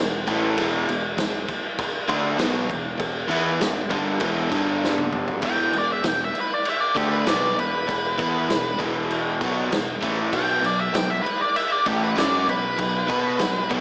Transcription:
Already playing: E1
0.00 E2 B2
0.27 A1 A2 E3 A3, kick, crash
0.57 E1 E2 B2 E3, kick, crash
0.88 E1 E2 B2, crash
1.18 E1 E2 B2, snare, crash
1.48 muted picked electric bass stroke, muted overdriven electric guitar stroke, kick, crash
1.78 kick, crash
2.08 D2 D3 A3 D4, kick, crash
2.38 B1 B2 F#3 B3, snare, crash
2.68 E1 E2 B2, kick, crash
2.97 E1 E2 B2, kick, crash
3.28 E2 E3 B3 E4, crash
3.60 E1 E2 B2, snare, crash
3.90 G1 G2 D3 G3, kick, crash
4.20 E1 E2 B2 E3, kick, crash
4.50 G1 G2 D3 G3, kick, crash
4.84 snare
4.98 high tom
5.12 mid tom
5.28 floor tom
5.42 E1 E2 B2 E3 G5, kick, crash
5.73 E1 E2 B2, crash
5.78 D5
5.92 E5
6.04 E1 E2 B2, snare, crash
6.08 G5
6.24 E5
6.35 muted overdriven electric guitar stroke, muted picked electric bass stroke, crash
6.40 B4
6.54 D5
6.65 E5, crash
6.80 D5
6.95 D2 D3 A3 D4 G4, kick, crash
7.12 B4
7.25 B1 B2 F#3 B3 D5, snare, crash
7.55 E1 E2 B2, crash
7.59 B4
7.87 E1 E2 B2, kick, crash
8.18 E2 E3 B3 E4, kick, crash
8.48 E1 E2 B2, snare, crash
8.78 E1 E2 B2 E3, kick, crash
9.11 crash
9.40 B1 B2 F#3 B3, kick, crash
9.70 E1 E2 B2, snare, crash
10.01 A1 A2 E3 A3, kick, crash
10.32 B1 B2 F#3 B3 G5, kick, crash
10.61 B1 B2 F#3, crash
10.66 D5
10.80 E5
10.93 B1 B2 F#3 G5, snare, crash
11.10 E5
11.23 B4, muted picked electric bass stroke, muted overdriven electric guitar stroke, crash
11.41 D5
11.56 E5, crash
11.72 D5
11.86 A1 A2 E3 A3 G4, kick, crash
12.03 B4
12.16 F#2 F#3 C#4 F#4 D5, snare, crash
12.47 B1 B2 F#3 B4, crash
12.78 B1 B2 F#3, kick, crash
13.08 B2 B3 F#4 B4, kick, crash
13.38 B1 B2 F#3, snare, crash
13.69 B1 B2 F#3 B3, kick, crash

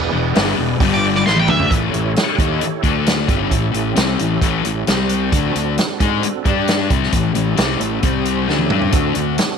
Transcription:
Already playing: E1 E4 G#4 B4 D5
0.13 E1 E2 B2
0.34 G1 G2 D3 G3, snare, open hi-hat
0.58 E1 E2 B2
0.79 G1 G2 D3 G3 D4 G4 D5 G5, kick, open hi-hat
0.94 D6
1.15 D6, snare
1.25 A1 A2 E3 A3 E4 G#4 B4 D5 C6, snare
1.36 G5, high tom
1.48 D2 D3 A3 D4 E5, mid tom
1.59 floor tom
1.70 A1 A2 E3 A3 F4 G#4 A#4 D5, kick, closed hi-hat
1.87 E4 G4 A4 C#5
1.93 A1 A2 E3, closed hi-hat
2.16 snare, closed hi-hat
2.38 D#2 D#3 A#3 D#4, kick, closed hi-hat
2.61 muted distorted electric guitar stroke, muted fingered electric bass stroke, closed hi-hat
2.83 D2 D3 A3 D4 A4 D5, kick, closed hi-hat
3.06 snare, closed hi-hat
3.27 G1 G2 D3 G3 C#4 E4 G4 A4, kick, closed hi-hat
3.50 A1 A2 E3, kick, closed hi-hat
3.72 A1 A2 E3, closed hi-hat
3.96 C2 C3 G3 C4, snare, closed hi-hat
4.19 A1 A2 E3, closed hi-hat
4.42 A1 A2 E3 A3, kick, closed hi-hat
4.64 A1 A2 E3, closed hi-hat
4.87 C2 C3 G3 C4 G4 C5, snare, closed hi-hat
5.09 closed hi-hat
5.32 D2 D3 A3 C4 D4 F#4 A4, kick, closed hi-hat
5.55 D2 D3 A3, closed hi-hat
5.78 snare, closed hi-hat
6.00 G#2 G#3 D#4 G#4, kick, closed hi-hat
6.23 muted fingered electric bass stroke, muted distorted electric guitar stroke, closed hi-hat
6.45 G2 G3 D4 G4 D5, kick, closed hi-hat
6.68 snare, closed hi-hat
6.90 C2 C3 G3 C4, kick, closed hi-hat
7.03 snare
7.12 A1 A2 E3 C#4 E4 G4 A4, kick, closed hi-hat
7.35 A1 A2 E3, closed hi-hat
7.56 C2 C3 G3 C4, snare, closed hi-hat
7.79 A1 A2 E3, closed hi-hat
8.03 C2 C3 G3 C4 G4 C5, kick, closed hi-hat
8.25 closed hi-hat
8.47 D2 D3 A3 C#4 D4 E4 G4 A4, snare
8.59 high tom
8.70 G2 G3 D4 G4, mid tom
8.82 floor tom
8.91 D2 D3 A3 C4 D4 F#4 A4, kick, closed hi-hat
9.15 D2 D3 A3, closed hi-hat
9.38 snare, closed hi-hat

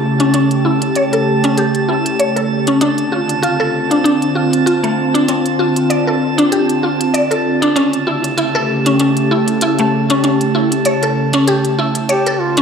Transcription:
Already playing: C#3 A3 G4 A5
0.20 C#4, closed hi-hat
0.34 C#4, closed hi-hat
0.51 closed hi-hat
0.65 E4
0.82 closed hi-hat
0.95 C#5, closed hi-hat
1.13 A4, closed hi-hat
1.44 C#4, closed hi-hat
1.58 G4, closed hi-hat
1.75 closed hi-hat
1.88 E4
2.06 closed hi-hat
2.19 C#5, closed hi-hat
2.36 A4, closed hi-hat
2.67 C#4, closed hi-hat
2.81 D3 C4 D4 F4, closed hi-hat
2.98 closed hi-hat
3.12 F4
3.29 closed hi-hat
3.42 F4, closed hi-hat
3.60 A4
3.91 D4, closed hi-hat
4.04 D4, closed hi-hat
4.22 closed hi-hat
4.35 F4
4.53 closed hi-hat
4.66 F4, closed hi-hat
4.83 A3, closed hi-hat
5.14 D4, closed hi-hat
5.28 C4, closed hi-hat
5.46 closed hi-hat
5.59 F4
5.76 closed hi-hat
5.90 D5, closed hi-hat
6.07 A4
6.38 D4, closed hi-hat
6.52 G4, closed hi-hat
6.69 closed hi-hat
6.83 F4
7.01 closed hi-hat
7.14 D5, closed hi-hat
7.31 A4, closed hi-hat
7.62 D4, closed hi-hat
7.76 C#3 A3 C#4 G4, closed hi-hat
7.93 closed hi-hat
8.07 E4
8.24 closed hi-hat
8.37 E4, closed hi-hat
8.55 A4
8.86 C#4, closed hi-hat
9.00 C#4, closed hi-hat
9.17 closed hi-hat
9.31 E4
9.48 closed hi-hat
9.61 E4, closed hi-hat
9.79 A3, closed hi-hat
10.10 C#4, closed hi-hat
10.24 C#4, closed hi-hat
10.41 closed hi-hat
10.55 E4
10.72 closed hi-hat
10.85 C#5, closed hi-hat
11.03 A4, closed hi-hat
11.33 C#4, closed hi-hat
11.48 G4, closed hi-hat
11.65 closed hi-hat
11.79 E4
11.95 closed hi-hat
12.09 G4 C#5, closed hi-hat
12.26 A4, closed hi-hat
12.33 G4
12.40 F4
12.57 C#4, closed hi-hat

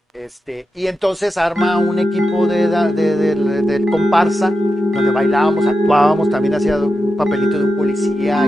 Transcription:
1.56 G#3 F4
1.61 G4
2.19 G#3
2.24 F4
2.28 G#4
3.88 G#3
3.92 F4
3.97 G4
4.93 G#3 F4
4.98 G4
5.56 G#3
5.61 F4
5.66 G#4
7.26 G#3
7.31 F4
7.36 G4
8.32 G#3 C4
8.37 G4

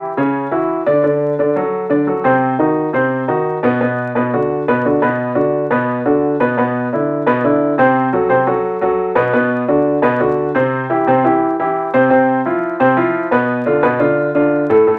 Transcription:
Already playing: E3 E4 G4
0.17 C#3 C#4 C#5
0.51 E3 E4 F#4
0.86 D3 D4 D5
1.04 D3 D4 D5
1.39 D3 D4 D5
1.56 F#3 F#4 A4
1.90 D3 D4 D5
2.07 F#3 F#4 A4
2.24 C3 C4 C5
2.59 D#3 D#4 F#4
2.93 C3 C4 C5
3.28 D#3 D#4 F#4
3.63 B2 B3 B4
3.81 B2 B3 B4
4.15 B2 B3 B4
4.33 D3 D4 F#4
4.68 B2 B3 B4
4.85 D3 D4 F#4
5.02 B2 B3 B4
5.35 D3 D4 F#4
5.71 B2 B3 B4
6.05 D3 D4 F#4
6.40 B2 B3 B4
6.57 B2 B3 B4
6.93 D3 D4 E4
7.27 B2 B3 B4
7.44 D3 D4 E4
7.78 C3 C4 C5
8.13 F#3 F#4 A4
8.29 C3 C4 C5
8.47 F#3 F#4 A4
8.81 F#3 F#4 A4
9.15 B2 B3 B4
9.33 B2 B3 B4
9.68 D3 D4 F#4
10.02 B2 B3 B4
10.20 D3 D4 F#4
10.55 C3 C4 C5
10.90 E3 E4 G4
11.07 C3 C4 C5
11.24 E3 E4 G4
11.60 E3 E4 G4
11.94 C3 C4 C5
12.10 C3 C4 C5
12.45 F3 E4 F4
12.80 C3 C4 C5
12.97 F3 E4 F4
13.31 B2 B3 B4
13.66 D3 D4 F4
13.83 B2 B3 B4
13.99 D3 D4 F4
14.35 D3 D4 F4
14.70 A2 A3 A4
14.87 A2 A3 A4

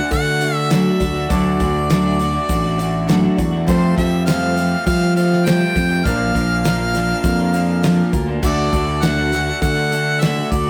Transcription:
Already playing: D3 D4 F#4 A4 D5 F#5
0.00 A3
0.11 D3 A3 D4 F#4 D5 F#5, kick, open hi-hat, shaker
0.26 A3 D4 F#4
0.40 D3 A3 D4 F#4 D5, open hi-hat, shaker
0.55 E5
0.70 D3 F#3 A3 D4 F#4 D5 E5, snare, open hi-hat, shaker
0.85 A3 D4 F#4
1.00 D2 A3 D4 F#4 D5, muted clean electric guitar stroke, kick, open hi-hat, shaker
1.14 A3 D4 F#4
1.29 D2 D3 F#3 A3 D4 F#4 A4 D5, kick, open hi-hat, shaker
1.59 D2 D3 A3 D4 F#4 D5, kick, open hi-hat, shaker
1.88 D3 F#3 A3 D4 F#4 D5, snare, open hi-hat, shaker
2.04 A3 D4 F#4
2.17 D3 A3 D4 F#4 D5, open hi-hat, shaker
2.22 A3 D4
2.32 A3 D4 F#4
2.49 A1 A3 D4 F#4 D5, kick, open hi-hat, shaker
2.62 A3 D4 F#4
2.77 D3 A3 D4 F#4 D5, open hi-hat, shaker
3.07 D3 F#3 A3 D4 F#4 D5, snare, open hi-hat, shaker
3.21 A3 D4 F#4
3.37 E2 A3 D4 F#4 D5, muted clean electric guitar stroke, kick, open hi-hat, shaker
3.51 A3 D4 F#4
3.66 F2 F3 G3 A3 C4 F4 G4 A4 C5, kick, open hi-hat, shaker
3.96 F2 F3 A3 C4 F4 G4 C5 E5, kick, open hi-hat, shaker
4.25 F3 G3 A3 C4 F4 C5 F5, snare, open hi-hat, shaker
4.30 G4
4.41 A3 C4 G4
4.55 F3 A3 C4 F4 C5, open hi-hat, shaker
4.60 G4
4.71 A3 C4 G4
4.85 F3 G3 A3 F4 C5 F5, kick, open hi-hat, shaker
5.01 A3 C4 G4
5.16 F3 A3 C4 F4 C5 F5, open hi-hat, shaker
5.20 G4
5.33 snare
5.44 F3 G3 A3 C4 F4 G4 C5 G5, snare, open hi-hat, shaker
5.60 A3 C4 G4
5.75 F2 A3 F4 C5, muted clean electric guitar stroke, kick, open hi-hat, shaker
5.89 A3 C4 G4
6.05 A#1 A#2 F3 A#3 D4 F4 A#4 D5 F5, kick, open hi-hat, shaker
6.34 A#1 F3 A#3 D4 F4 A#4, kick, open hi-hat, shaker
6.64 A#2 F3 A#3 D4 F4 A#4, snare, open hi-hat, shaker
6.78 A#3 D4 F4
6.92 F3 A#3 D4 F4 A#4, snare, open hi-hat, shaker
7.08 A#3 D4 F4
7.24 F2 A#3 D4 F4 A#4, kick, open hi-hat, shaker
7.39 A#3 D4 F4
7.52 F3 A#3 D4 F4 A#4, open hi-hat, shaker
7.82 A#2 F3 A#3 D4 F4 A#4, snare, open hi-hat, shaker
7.97 A#3 D4 F4
8.12 D2 A#3 D4 F4 A#4, muted clean electric guitar stroke, kick, open hi-hat, shaker
8.27 A#3 D4 F4
8.42 D2 D3 A3 D4 F#4 A4 D5, kick, crash, shaker
8.72 D2 D3 A3 D4 F#4 A4, kick, open hi-hat, shaker
9.02 D3 A3 D4 F#4 A4 F#5, snare, open hi-hat, shaker
9.17 A3 D4 F#4
9.31 D3 A3 D4 F#4 A4, snare, open hi-hat, shaker
9.45 A3 D4 F#4
9.62 D3 A3 D4 F#4 A4 F#5, kick, open hi-hat, shaker
9.75 A3 D4 F#4
9.91 D3 A3 D4 F#4 A4, open hi-hat, shaker
10.21 D3 A3 D4 F#4 A4 E5, snare, open hi-hat, shaker
10.35 A3 D4 F#4
10.51 D2 D4 F#4 A4 D5, muted clean electric guitar stroke, kick, open hi-hat, shaker
10.66 F#4

